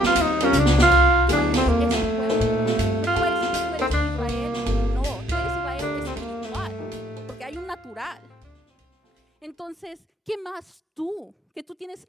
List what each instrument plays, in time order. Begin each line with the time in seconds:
Already playing: grand piano G3 C4 F4 A#4
0.03 tenor saxophone F4, muted upright bass stroke, snare
0.15 upright bass D#2, hi-hat pedal, ride
0.22 tenor saxophone D#4
0.40 grand piano G3 C4 F4 A#4, tenor saxophone C#4, ride
0.53 upright bass C#2, hi-hat pedal
0.59 tenor saxophone D4
0.65 snare
0.78 snare
0.83 tenor saxophone F4
0.91 kick, crash
1.28 upright bass D2, grand piano F#3 B3 E4 G#4, hi-hat pedal, ride
1.33 tenor saxophone D4
1.53 grand piano G3 C4 F4 A4, tenor saxophone C4, snare, ride
1.66 upright bass D#2, tenor saxophone A#3
1.90 tenor saxophone A3, snare, ride
2.02 upright bass F2
2.28 grand piano A#2 D#4 A4 C5, snare
2.40 upright bass A#2, ride
2.65 grand piano G3 C4 F4 A4, snare
2.78 upright bass G2, hi-hat pedal, ride
3.04 tenor saxophone F4, ride
3.15 upright bass F2, grand piano G3 C4 F4 A4, ride
3.41 snare
3.53 upright bass D#2, hi-hat pedal, ride
3.78 grand piano A#3 D#4 A4 C5, tenor saxophone C4, ride
3.90 upright bass D2, tenor saxophone D4, ride
4.18 tenor saxophone A#3
4.28 upright bass C2, ride
4.53 snare
4.65 upright bass G1, grand piano G3 C4 F4 A4, ride
5.03 upright bass A1, hi-hat pedal, ride
5.28 tenor saxophone F4, kick, ride
5.41 upright bass C2
5.78 upright bass D2, grand piano D4 G4 A4 A#4, tenor saxophone D4, hi-hat pedal, ride
6.04 tenor saxophone C4, snare
6.16 upright bass F2, tenor saxophone A3, ride
6.20 tenor saxophone A#3
6.41 tenor saxophone A3, snare
6.54 upright bass G2, ride
6.78 grand piano A#2 F3 D#4 G4
6.91 upright bass A2, hi-hat pedal, ride
7.15 grand piano D4 G4 A4 C5, ride
7.29 upright bass F2, hi-hat pedal, ride
7.53 tenor saxophone F4, kick, ride
7.67 upright bass G2
8.03 upright bass A2, grand piano G3 C4 F4 A4, hi-hat pedal, ride
8.30 tenor saxophone C4
8.41 upright bass D2, tenor saxophone D4, ride
8.54 snare
8.66 tenor saxophone C4, snare
8.78 upright bass C2, ride
8.91 snare
9.02 grand piano G3 C4 F4 A4, snare
9.16 upright bass A#1, hi-hat pedal, ride
9.29 snare
9.41 grand piano D4 G4 A4 A#4, snare
9.53 upright bass A1, ride
9.67 upright bass G1, snare
9.79 upright bass F1, snare